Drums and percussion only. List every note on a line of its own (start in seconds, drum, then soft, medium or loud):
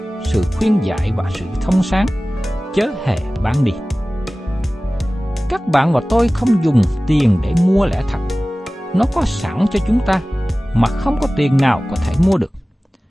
0.25 closed hi-hat medium
0.34 closed hi-hat medium
0.43 kick medium
0.43 closed hi-hat medium
0.52 closed hi-hat medium
0.61 closed hi-hat medium
0.98 kick medium
0.98 closed hi-hat medium
1.35 cross-stick loud
1.35 closed hi-hat medium
1.72 closed hi-hat medium
2.08 kick loud
2.08 closed hi-hat medium
2.44 closed hi-hat medium
2.81 cross-stick loud
2.81 closed hi-hat medium
3.17 kick medium
3.17 closed hi-hat medium
3.36 kick medium
3.54 closed hi-hat medium
3.90 kick medium
3.90 closed hi-hat medium
4.27 cross-stick loud
4.27 closed hi-hat medium
4.64 kick medium
4.64 closed hi-hat medium
5.00 kick loud
5.00 closed hi-hat medium
5.37 closed hi-hat medium
5.73 cross-stick loud
5.73 closed hi-hat medium
6.10 closed hi-hat medium
6.19 closed hi-hat medium
6.28 kick medium
6.28 closed hi-hat medium
6.38 closed hi-hat medium
6.47 closed hi-hat medium
6.83 kick medium
6.83 closed hi-hat medium
7.20 cross-stick loud
7.20 closed hi-hat medium
7.57 closed hi-hat medium
7.93 kick loud
7.93 closed hi-hat medium
8.30 closed hi-hat medium
8.66 cross-stick loud
8.66 closed hi-hat medium
9.03 kick medium
9.03 closed hi-hat medium
9.12 closed hi-hat medium
9.21 kick medium
9.21 closed hi-hat medium
9.30 closed hi-hat medium
9.40 closed hi-hat medium
9.76 closed hi-hat medium
10.13 cross-stick loud
10.13 closed hi-hat medium
10.49 kick loud
10.49 closed hi-hat medium
10.86 closed hi-hat medium
11.22 closed hi-hat medium
11.59 cross-stick loud
11.59 closed hi-hat medium
11.96 closed hi-hat medium
12.05 closed hi-hat medium
12.14 kick medium
12.14 closed hi-hat medium
12.23 closed hi-hat medium